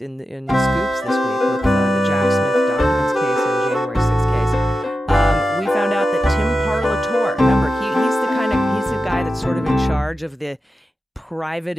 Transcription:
0.48 0.71 C2 medium
0.48 1.07 C4 medium
0.48 1.07 E4 medium
0.48 1.05 G4 medium
0.48 0.52 F5 medium
0.53 1.00 C5 medium
0.53 1.05 E5 loud
1.02 1.07 D5 medium
1.06 1.41 C4 medium
1.06 1.40 E4 medium
1.06 1.40 G4 soft
1.06 1.56 G4 medium
1.06 1.39 B4 medium
1.06 1.61 C5 medium
1.40 1.62 C4 soft
1.40 1.63 E4 soft
1.40 1.64 B4 medium
1.59 1.65 E5 medium
1.63 2.39 G2 medium
1.63 2.21 C4 medium
1.63 2.21 E4 medium
1.63 2.20 G4 soft
1.63 2.22 B4 medium
1.63 2.76 B4 medium
1.63 2.83 D5 medium
2.21 2.54 C4 medium
2.21 2.54 E4 medium
2.21 2.55 G4 medium
2.21 2.53 B4 medium
2.54 2.78 C4 soft
2.54 2.79 E4 soft
2.54 2.79 B4 medium
2.78 3.01 D2 medium
2.78 3.37 D4 medium
2.78 3.36 F#4 medium
2.78 3.34 A4 medium
2.78 3.12 A4 medium
2.78 3.37 C5 medium
2.78 3.15 C5 medium
3.15 3.67 G4 medium
3.15 3.73 B4 medium
3.35 3.71 D4 soft
3.35 3.70 F#4 medium
3.35 3.70 A4 medium
3.35 3.70 C5 medium
3.71 3.94 D4 soft
3.71 3.94 F#4 soft
3.71 3.85 F#4 medium
3.71 3.84 A4 medium
3.71 3.95 C5 medium
3.95 4.70 A1 medium
3.95 4.52 D4 medium
3.95 4.52 F#4 medium
3.95 4.82 F#4 medium
3.95 4.51 A4 medium
3.95 4.82 A4 medium
3.95 4.52 C5 medium
4.52 4.85 D4 medium
4.52 4.84 F#4 medium
4.52 4.85 A4 medium
4.52 4.82 C5 medium
4.83 5.08 D4 soft
4.83 5.09 F#4 soft
4.83 5.08 C5 soft
5.08 5.30 G1 medium
5.08 5.65 D4 medium
5.08 5.66 F4 medium
5.08 5.65 G4 medium
5.08 5.66 B4 medium
5.13 5.59 D5 medium
5.13 5.64 F5 loud
5.62 5.99 G4 medium
5.62 5.67 E5 medium
5.67 6.00 D4 medium
5.67 5.99 F4 medium
5.67 5.99 B4 medium
5.67 6.21 B4 medium
5.67 6.27 D5 medium
6.00 6.24 D4 soft
6.00 6.24 F4 soft
6.00 6.24 B4 medium
6.23 6.98 D2 medium
6.23 6.82 D4 medium
6.23 6.82 F4 medium
6.23 6.81 G4 medium
6.23 6.78 B4 medium
6.23 6.82 B4 medium
6.23 6.83 E5 medium
6.82 7.14 D4 medium
6.82 7.13 F4 medium
6.82 7.15 G4 soft
6.82 7.12 B4 medium
6.82 7.31 B4 medium
6.82 7.34 D5 medium
7.13 7.39 D4 soft
7.13 7.38 F4 soft
7.13 7.38 B4 soft
7.35 7.60 C2 medium
7.35 7.95 C4 medium
7.35 7.95 E4 medium
7.35 7.94 G4 medium
7.35 7.40 D5 medium
7.40 7.96 A4 medium
7.40 9.08 A4 medium
7.40 9.07 C5 medium
7.94 8.28 C4 medium
7.94 8.27 E4 soft
7.94 8.28 G4 medium
7.94 8.26 A4 medium
8.27 8.51 C4 soft
8.27 8.52 E4 medium
8.27 8.52 A4 medium
8.52 8.74 G2 medium
8.52 9.11 C4 medium
8.52 9.12 E4 medium
8.52 9.10 G4 medium
8.52 9.12 A4 medium
8.86 9.08 G1 medium
9.09 9.40 A1 medium
9.09 9.44 C4 medium
9.09 9.43 E4 medium
9.09 9.44 G4 medium
9.09 9.42 A4 medium
9.42 9.64 B1 medium
9.42 9.66 C4 soft
9.42 9.67 E4 soft
9.42 9.67 A4 medium
9.66 9.98 C2 medium
9.66 9.94 C4 medium
9.66 9.95 E4 medium
9.66 9.94 G4 medium
9.66 9.95 A4 medium

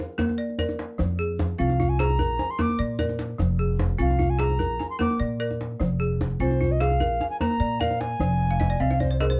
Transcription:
0.00 0.17 A#4 medium
0.10 djembe slap soft
0.18 0.58 A#3 medium
0.18 0.58 A#4 medium
0.18 djembe slap medium
0.18 djembe bass medium
0.29 djembe tone medium
0.38 0.58 D5 medium
0.49 djembe slap soft
0.59 0.99 A#4 medium
0.59 1.19 D5 medium
0.59 djembe slap soft
0.59 djembe bass medium
0.69 djembe slap soft
0.69 djembe tone medium
0.79 djembe slap medium
0.98 1.53 F2 medium
0.98 1.39 F3 medium
0.98 djembe tone medium
0.98 djembe bass medium
1.19 1.79 G#4 medium
1.39 djembe slap medium
1.39 djembe tone medium
1.39 djembe bass medium
1.58 2.19 C2 loud
1.58 1.99 C4 medium
1.58 1.78 F4 medium
1.58 1.91 F5 medium
1.70 djembe tone medium
1.80 2.39 F4 medium
1.80 djembe bass medium
1.89 2.01 G#5 medium
1.99 2.19 G#4 medium
1.99 2.52 A#5 medium
1.99 djembe slap medium
2.09 djembe tone soft
2.19 2.37 A#1 medium
2.19 2.57 A#4 medium
2.19 djembe bass medium
2.39 2.99 G#5 medium
2.39 djembe tone medium
2.49 2.63 C6 medium
2.49 djembe slap soft
2.59 2.99 A#3 medium
2.59 2.98 A#4 medium
2.59 2.80 D6 medium
2.59 djembe slap medium
2.59 djembe bass medium
2.69 djembe tone medium
2.79 3.33 A#2 medium
2.79 2.98 D5 medium
2.99 3.39 A#4 medium
2.99 3.59 D5 medium
2.99 djembe bass medium
3.09 djembe tone medium
3.19 djembe slap medium
3.29 djembe slap soft
3.38 3.93 F1 medium
3.38 3.79 F3 medium
3.38 djembe tone medium
3.38 djembe bass medium
3.59 4.19 G#4 medium
3.79 djembe slap medium
3.79 djembe bass medium
3.98 4.59 C2 loud
3.98 4.39 C4 medium
3.98 4.18 F4 medium
3.98 4.31 F5 medium
4.10 djembe tone medium
4.19 4.79 F4 medium
4.19 djembe bass medium
4.30 4.42 G#5 medium
4.39 4.59 G#4 medium
4.39 4.90 A#5 medium
4.39 djembe slap medium
4.50 djembe tone medium
4.59 4.77 A#1 medium
4.59 4.98 A#4 medium
4.59 djembe bass medium
4.79 5.40 G#5 medium
4.79 djembe tone medium
4.90 4.99 C6 medium
4.90 djembe slap soft
4.99 5.39 A#3 medium
4.99 5.39 A#4 medium
4.99 5.19 D6 medium
4.99 djembe slap medium
4.99 djembe bass medium
5.10 djembe tone soft
5.20 5.73 A#2 medium
5.20 5.39 D5 medium
5.40 5.80 A#4 medium
5.40 6.00 D5 medium
5.51 djembe tone soft
5.61 djembe slap medium
5.71 djembe slap soft
5.80 6.33 F1 medium
5.80 6.20 F3 medium
5.80 djembe tone medium
5.80 djembe bass medium
6.00 6.60 G#4 medium
6.21 djembe slap medium
6.21 djembe tone medium
6.21 djembe bass medium
6.31 djembe slap soft
6.40 7.00 C2 medium
6.40 6.81 C4 medium
6.40 6.60 F4 medium
6.40 6.73 C5 medium
6.51 djembe tone soft
6.61 7.21 F4 medium
6.61 djembe bass medium
6.72 6.82 D#5 medium
6.80 7.00 G#4 medium
6.80 7.29 F5 medium
6.80 djembe slap medium
6.90 djembe tone soft
7.00 7.18 A#1 medium
7.00 7.40 A#4 medium
7.00 djembe bass medium
7.21 7.81 G#5 medium
7.21 djembe tone medium
7.30 7.40 G#5 medium
7.30 djembe slap soft
7.40 7.81 A#3 medium
7.40 7.79 A#4 medium
7.40 7.82 A#5 loud
7.40 djembe slap medium
7.40 djembe bass medium
7.50 djembe tone soft
7.60 8.14 A#2 medium
7.60 7.79 D5 medium
7.80 8.21 A#4 medium
7.80 8.41 D5 medium
7.80 8.02 F5 medium
7.80 djembe bass medium
7.90 djembe tone soft
8.00 8.82 G#5 loud
8.00 djembe slap medium
8.10 djembe slap soft
8.20 8.73 F1 medium
8.20 8.61 F3 medium
8.20 djembe slap soft
8.20 djembe tone medium
8.20 djembe bass medium
8.40 djembe slap soft
8.51 8.69 F5 medium
8.60 8.79 D#5 medium
8.60 djembe slap medium
8.60 djembe tone medium
8.60 djembe bass medium
8.70 8.89 D5 medium
8.80 9.40 C2 medium
8.80 9.20 C4 medium
8.80 8.99 D#5 medium
8.80 9.02 F5 medium
8.91 9.09 F5 medium
8.91 djembe slap soft
8.91 djembe tone medium
9.00 9.19 C5 medium
9.00 9.19 D5 medium
9.00 djembe bass medium
9.11 9.29 C5 medium
9.11 djembe slap soft
9.20 9.40 G#4 medium
9.20 9.39 A#4 medium
9.20 9.26 D#5 medium
9.20 djembe slap medium
9.30 9.40 C5 medium
9.30 djembe slap soft
9.30 djembe tone soft

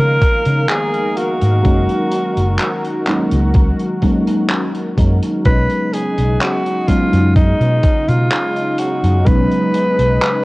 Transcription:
0.00 0.18 C#3 loud
0.00 5.42 D#3 medium
0.00 1.66 F3 medium
0.00 1.63 G#3 medium
0.00 1.64 A#3 medium
0.00 1.67 B3 medium
0.00 1.66 D#4 medium
0.00 0.70 A#4 loud
0.00 5.41 A#4 medium
0.00 1.61 F5 loud
0.22 kick loud
0.22 closed hi-hat loud
0.45 0.65 C#3 medium
0.45 closed hi-hat medium
0.69 1.18 G#4 loud
0.69 clap loud
0.69 closed hi-hat medium
0.94 closed hi-hat soft
1.17 3.07 F#4 loud
1.17 closed hi-hat medium
1.41 1.61 G#2 medium
1.41 closed hi-hat medium
1.63 1.85 F#1 loud
1.63 3.01 F#3 medium
1.63 3.01 G#3 medium
1.63 3.02 A#3 medium
1.63 3.02 C#4 medium
1.63 3.02 D#4 loud
1.63 5.41 F#4 medium
1.63 kick loud
1.63 closed hi-hat medium
1.89 closed hi-hat soft
2.11 closed hi-hat medium
2.37 2.56 F#1 medium
2.37 closed hi-hat medium
2.59 clap loud
2.59 closed hi-hat medium
2.85 closed hi-hat soft
3.06 3.28 F#3 medium
3.06 3.28 G#3 medium
3.06 3.29 A#3 medium
3.06 3.29 C#4 medium
3.06 3.29 D#4 medium
3.06 clap medium
3.06 closed hi-hat medium
3.31 3.71 C#2 loud
3.31 closed hi-hat medium
3.54 kick loud
3.54 closed hi-hat medium
3.79 closed hi-hat soft
4.01 4.92 F#3 loud
4.01 4.92 G#3 medium
4.01 4.92 A#3 medium
4.01 4.92 C#4 medium
4.01 4.93 D#4 loud
4.01 kick medium
4.01 closed hi-hat loud
4.27 closed hi-hat medium
4.49 clap loud
4.49 closed hi-hat medium
4.75 closed hi-hat soft
4.97 5.18 F#2 medium
4.97 5.40 F#3 medium
4.97 5.40 G#3 medium
4.97 5.40 A#3 medium
4.97 5.40 C#4 medium
4.97 5.40 D#4 medium
4.97 kick loud
4.97 closed hi-hat loud
5.23 closed hi-hat medium
5.44 5.66 B1 medium
5.44 10.44 C#3 medium
5.44 6.82 F#3 medium
5.44 6.82 G#3 medium
5.44 10.44 G#3 medium
5.44 6.83 B3 medium
5.44 6.83 C#4 medium
5.44 10.44 D#4 medium
5.44 6.84 D#4 loud
5.44 5.94 B4 loud
5.44 kick loud
5.44 closed hi-hat medium
5.70 closed hi-hat soft
5.93 6.42 G#4 loud
5.93 closed hi-hat loud
6.18 6.37 B1 medium
6.18 closed hi-hat medium
6.41 6.90 F#4 loud
6.41 clap loud
6.41 closed hi-hat medium
6.66 closed hi-hat soft
6.87 7.09 F#3 medium
6.87 7.09 G#3 medium
6.87 7.09 B3 medium
6.87 7.09 C#4 medium
6.87 7.10 D#4 medium
6.87 7.35 F4 medium
6.87 kick medium
6.87 closed hi-hat loud
7.13 7.52 F#2 loud
7.13 closed hi-hat medium
7.36 8.10 D#4 loud
7.36 kick loud
7.36 closed hi-hat medium
7.61 7.80 B2 loud
7.61 closed hi-hat soft
7.83 kick loud
7.83 closed hi-hat loud
8.08 8.27 B2 medium
8.08 8.81 F4 loud
8.08 closed hi-hat medium
8.32 clap loud
8.32 closed hi-hat medium
8.56 closed hi-hat soft
8.78 9.28 F#4 medium
8.78 closed hi-hat loud
9.04 9.23 F#2 medium
9.04 closed hi-hat medium
9.25 9.47 B1 medium
9.25 10.44 F#3 medium
9.25 10.44 G#3 medium
9.25 10.44 B3 medium
9.25 10.44 C#4 medium
9.25 10.44 D#4 loud
9.25 10.44 B4 loud
9.25 kick loud
9.25 closed hi-hat medium
9.52 closed hi-hat soft
9.74 closed hi-hat medium
9.99 10.18 B1 medium
9.99 closed hi-hat medium
10.22 clap loud
10.22 closed hi-hat medium

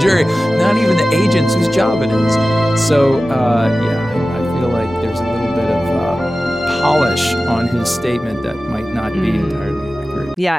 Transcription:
0.00 0.13 G2 medium
0.00 0.13 B3 medium
0.00 0.13 C4 medium
0.00 0.10 B4 medium
0.00 0.13 C5 medium
0.09 2.08 A1 medium
0.09 4.10 A1 medium
0.09 4.10 A2 medium
0.09 3.97 A3 loud
0.09 3.97 E4 loud
0.09 0.61 A4 medium
0.09 2.10 C5 loud
0.09 1.81 C5 loud
0.09 2.10 C6 loud
0.09 1.82 C6 loud
0.36 0.77 C4 medium
0.61 2.12 C5 loud
0.61 1.02 C5 medium
0.87 1.27 C4 medium
1.12 1.37 B3 medium
1.37 1.77 C4 medium
1.62 2.02 C5 medium
1.87 2.27 C4 medium
2.11 2.52 E2 medium
2.11 3.10 C5 loud
2.11 3.08 C5 loud
2.11 3.10 E5 loud
2.11 3.11 C6 loud
2.11 3.09 C6 loud
2.36 2.77 C4 medium
2.62 3.03 C5 medium
2.88 3.28 C4 medium
3.12 3.38 B3 medium
3.12 4.14 D5 loud
3.38 3.62 C4 medium
3.62 3.88 C4 medium
3.62 4.10 B4 medium
3.62 4.15 B4 medium
3.62 4.10 B5 loud
3.62 4.15 B5 medium
3.89 4.14 C4 medium
4.13 8.28 F1 medium
4.13 8.28 F2 medium
4.13 6.15 F2 medium
4.13 8.32 G3 medium
4.13 8.28 F4 medium
4.13 6.19 A4 medium
4.13 6.21 A4 medium
4.13 4.63 C5 medium
4.13 6.19 A5 medium
4.13 6.22 A5 medium
4.40 4.79 C4 medium
4.63 5.13 A4 medium
4.63 5.04 C5 medium
4.90 5.29 C4 medium
5.13 5.40 B3 soft
5.13 6.17 D5 loud
5.40 5.82 C4 medium
5.66 6.08 C5 medium
5.92 6.35 C4 medium
6.18 6.61 C3 medium
6.18 6.71 C5 medium
6.18 7.77 F5 loud
6.18 7.78 F5 loud
6.18 7.77 F6 loud
6.18 7.78 F6 loud
6.45 6.87 C4 medium
6.70 8.31 A4 medium
6.70 7.14 C5 medium
6.98 7.40 C4 soft
7.24 7.50 B3 soft
7.50 7.94 C4 soft
7.77 8.21 C5 soft
7.77 8.31 D5 medium
7.77 8.30 D6 medium
7.77 8.31 D6 medium
8.03 8.31 C4 soft
8.31 10.35 C#2 medium
8.31 10.35 C#3 medium
8.31 10.35 G#3 medium
8.31 10.35 F4 medium
8.31 9.39 D5 medium
8.31 9.44 D5 medium
8.31 9.38 D6 medium
8.31 9.39 D6 medium
8.59 8.84 D#4 soft
8.85 9.11 D#4 soft
9.12 9.56 D#4 soft
9.39 9.67 C#4 soft
9.39 9.92 G#4 medium
9.39 10.35 D#5 medium
9.39 10.35 D#6 medium
9.67 10.12 D#4 soft
9.95 10.35 G4 medium
9.95 10.35 D#5 soft
10.23 10.35 D#4 soft

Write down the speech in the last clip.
jury. Not even the agents whose job it is. So uh, yeah, I, I feel like there's a little bit of uh, polish on his statement that might not be Mm. entirely accurate. Yeah,